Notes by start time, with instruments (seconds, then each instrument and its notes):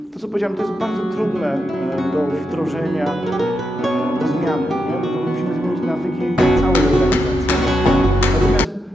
0.43 nylon-string guitar F#2
0.59 nylon-string guitar G4
0.80 nylon-string guitar F#3 F#4
1.17 nylon-string guitar C#3
1.35 nylon-string guitar F#3
1.56 nylon-string guitar B3
1.69 nylon-string guitar E4
1.73 nylon-string guitar F#3
1.92 nylon-string guitar F#2
1.98 nylon-string guitar F#4
2.12 nylon-string guitar C#4
2.30 nylon-string guitar F#3
2.49 nylon-string guitar B3
2.67 nylon-string guitar C#3
2.85 nylon-string guitar F#3
3.06 nylon-string guitar B4
3.23 nylon-string guitar F#3 A#4
3.32 nylon-string guitar G4
3.39 nylon-string guitar B2 A#4
3.59 nylon-string guitar B4
3.78 nylon-string guitar B3
3.84 nylon-string guitar C#5
3.99 nylon-string guitar D4
4.15 nylon-string guitar F#2
4.21 nylon-string guitar B4
4.34 nylon-string guitar B3
4.43 nylon-string guitar B4
4.47 nylon-string guitar A#4
4.70 nylon-string guitar B3 G4
4.89 nylon-string guitar B2
5.03 nylon-string guitar F#4
5.27 nylon-string guitar B3
5.46 nylon-string guitar D4
5.64 nylon-string guitar F#2
5.82 nylon-string guitar B3
6.20 nylon-string guitar B3
6.38 upright bass F#1, nylon-string guitar B2 F#3 B3 C#4 F#4, cajon bass
6.56 upright bass F#1, nylon-string guitar B3 C#4 F#4, cajon slap
6.75 nylon-string guitar B3 C#4 F#4, cajon slap, clap
6.93 nylon-string guitar B3 C#4 F#4, cajon bass
7.12 upright bass C#2, muted nylon-string guitar stroke, clap
7.31 cajon slap
7.49 nylon-string guitar F#3 B3 C#4 F#4, cajon slap, clap
7.57 nylon-string guitar F#3 B3 C#4 F#4
7.62 nylon-string guitar F#3 B3 C#4 F#4
7.66 nylon-string guitar B2 F#3 B3 C#4 F#4
7.85 upright bass F#1, nylon-string guitar B2 F#3 B3 C#4 F#4, cajon bass, clap
8.03 upright bass F#1, nylon-string guitar B3 C#4 F#4
8.21 nylon-string guitar B3 C#4 F#4, cajon slap, clap
8.41 nylon-string guitar B3 C#4 F#4, cajon bass
8.59 upright bass C#2, muted nylon-string guitar stroke, clap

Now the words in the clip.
to, co powiedziałem, to jest bardzo trudne e, do wdrożenia, e, do zmiany, nie? bo to musimy zmienić nawyki całej organizacji. Natomiast